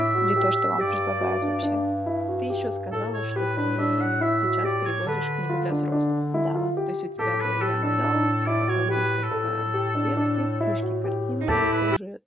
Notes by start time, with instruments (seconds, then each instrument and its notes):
Already playing: bass clarinet A2, oboe E5
0.15 grand piano F#4
0.36 grand piano G4
0.77 bass clarinet G2, grand piano G4, oboe D5
1.21 grand piano F#4
1.42 grand piano D4
1.63 grand piano D4
2.06 grand piano E4
2.28 grand piano F#4
2.50 grand piano G4
2.92 bass clarinet A2, oboe A4, grand piano A4
3.14 oboe C#5
3.31 oboe C#5
3.36 grand piano G4, oboe B4
3.57 grand piano D4, oboe B4
3.78 grand piano D4, oboe E5
4.01 oboe F#5
4.21 grand piano E4, oboe E5
4.42 grand piano F#4
4.64 grand piano G4, oboe D5
4.85 oboe C#5
5.06 bass clarinet D3, grand piano A4, oboe B4
5.50 grand piano F4
5.70 grand piano D4
5.92 grand piano D4
6.34 grand piano E4
6.55 grand piano F4
6.77 grand piano G4
7.18 bass clarinet A2, oboe G4, grand piano A4
7.40 oboe B4
7.61 grand piano G4, oboe A4
7.83 grand piano D4, oboe A4
8.04 grand piano D4
8.46 grand piano E4, oboe D5
8.68 grand piano F#4, oboe C#5
8.89 grand piano G4, oboe B4
9.23 oboe A4
9.31 bass clarinet A2, grand piano A4
9.74 grand piano G4
9.95 grand piano D4
10.17 grand piano D4
10.60 grand piano E4
10.82 grand piano F#4
11.04 grand piano G4
11.41 cello D#4
11.48 bass clarinet A2, cello E4, oboe G4, grand piano A4, crotales A6, frame drum
11.72 oboe B4
11.91 grand piano G4, oboe A4